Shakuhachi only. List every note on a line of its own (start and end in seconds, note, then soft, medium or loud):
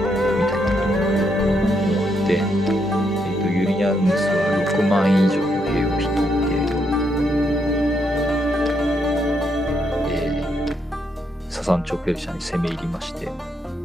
0.05 0.50 B4 medium
0.49 0.96 C5 medium
0.95 1.84 D5 medium
4.07 4.98 D5 loud
4.96 5.43 B4 medium
4.96 5.01 C5 medium
5.41 6.77 G4 medium
6.76 7.22 A4 medium
6.76 6.81 B4 medium
7.20 10.34 D5 medium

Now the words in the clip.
みたいなことを思って、えー、とユリニャヌスは6万以上の兵を率いて、ササンチョペルシャに攻め入りまして